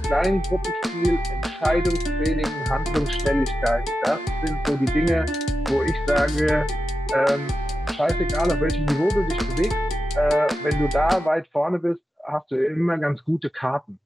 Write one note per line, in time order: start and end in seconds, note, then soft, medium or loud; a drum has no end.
0.04 0.36 D1 loud
0.04 0.21 A4 medium
0.04 closed hi-hat medium
0.24 0.62 G4 medium
0.24 closed hi-hat medium
0.34 0.63 F1 loud
0.44 closed hi-hat medium
0.64 0.82 A4 medium
0.64 closed hi-hat medium
0.84 1.02 F4 medium
0.84 snare loud
0.84 clap medium
0.84 closed hi-hat medium
1.05 1.36 D1 loud
1.05 1.61 G4 medium
1.05 closed hi-hat medium
1.25 closed hi-hat medium
1.35 1.44 A1 loud
1.44 snare medium
1.44 clap medium
1.44 closed hi-hat medium
1.65 1.84 D1 loud
1.65 2.03 F4 loud
1.65 closed hi-hat medium
1.85 2.24 D1 loud
1.85 closed hi-hat medium
1.90 closed hi-hat medium
1.95 closed hi-hat medium
2.00 closed hi-hat soft
2.05 2.43 D4 medium
2.05 closed hi-hat medium
2.26 2.45 D1 loud
2.26 closed hi-hat medium
2.45 2.84 A4 medium
2.45 snare loud
2.45 clap medium
2.45 closed hi-hat medium
2.66 2.95 D1 loud
2.66 closed hi-hat medium
2.86 3.03 F4 medium
2.86 closed hi-hat medium
2.95 3.25 D1 loud
2.95 snare medium
2.95 clap medium
3.06 3.23 F4 medium
3.06 closed hi-hat medium
3.13 closed hi-hat medium
3.19 closed hi-hat medium
3.26 3.84 D1 loud
3.26 3.43 A4 loud
3.26 closed hi-hat medium
3.46 3.84 G4 medium
3.46 closed hi-hat medium
3.66 closed hi-hat medium
3.87 4.04 A4 medium
3.87 closed hi-hat medium
4.06 4.24 F4 medium
4.06 snare loud
4.06 clap medium
4.06 closed hi-hat medium
4.27 4.65 D1 loud
4.27 4.84 G4 medium
4.27 closed hi-hat medium
4.47 closed hi-hat medium
4.66 snare medium
4.66 clap medium
4.66 closed hi-hat medium
4.87 5.07 D1 loud
4.87 5.25 F4 loud
4.87 closed hi-hat medium
5.07 5.27 D2 loud
5.07 closed hi-hat medium
5.27 5.65 D4 medium
5.27 closed hi-hat soft
5.34 closed hi-hat medium
5.41 closed hi-hat medium
5.48 5.69 D1 loud
5.48 closed hi-hat medium
5.67 5.87 D2 loud
5.67 6.06 A4 medium
5.67 snare loud
5.67 clap medium
5.67 closed hi-hat medium
5.88 6.17 D1 loud
5.88 closed hi-hat medium
6.08 6.25 F4 loud
6.08 closed hi-hat medium
6.17 6.40 A1 loud
6.17 snare loud
6.17 clap medium
6.28 closed hi-hat soft
6.28 open hi-hat medium
6.38 6.48 D2 loud
6.38 closed hi-hat medium
6.48 6.80 D1 loud
6.48 6.66 A4 loud
6.48 closed hi-hat medium
6.69 7.07 G4 medium
6.69 closed hi-hat medium
6.78 7.07 F1 loud
6.89 closed hi-hat medium
7.09 7.26 A4 medium
7.09 closed hi-hat medium
7.28 7.46 F4 medium
7.28 snare loud
7.28 clap medium
7.28 closed hi-hat medium
7.49 7.81 D1 loud
7.49 8.06 G4 medium
7.49 closed hi-hat medium
7.69 closed hi-hat medium
7.79 7.89 A1 loud
7.89 snare medium
7.89 clap medium
7.89 closed hi-hat medium
8.09 8.29 D1 loud
8.09 8.47 F4 loud
8.09 closed hi-hat medium
8.30 8.68 D1 loud
8.30 closed hi-hat medium
8.35 closed hi-hat medium
8.40 closed hi-hat medium
8.45 closed hi-hat soft
8.50 8.88 D4 medium
8.50 closed hi-hat medium
8.70 8.89 D1 loud
8.70 closed hi-hat medium
8.89 9.28 A4 medium
8.89 snare loud
8.89 clap medium
8.89 closed hi-hat medium
9.10 9.39 D1 loud
9.10 closed hi-hat medium
9.30 9.47 F4 medium
9.30 closed hi-hat medium
9.40 9.69 D1 loud
9.40 snare medium
9.40 clap medium
9.50 9.68 F4 medium
9.50 closed hi-hat medium
9.57 closed hi-hat medium
9.64 closed hi-hat medium
9.70 10.29 D1 loud
9.70 9.88 A4 loud
9.70 closed hi-hat medium
9.91 10.29 G4 medium
9.91 closed hi-hat medium
10.11 closed hi-hat medium
10.31 10.48 A4 medium
10.31 closed hi-hat medium
10.50 10.69 F4 medium
10.50 snare loud
10.50 clap medium
10.50 closed hi-hat medium
10.71 11.10 D1 loud
10.71 11.27 G4 medium
10.71 closed hi-hat medium
10.91 closed hi-hat medium
11.11 snare medium
11.11 clap medium
11.11 closed hi-hat medium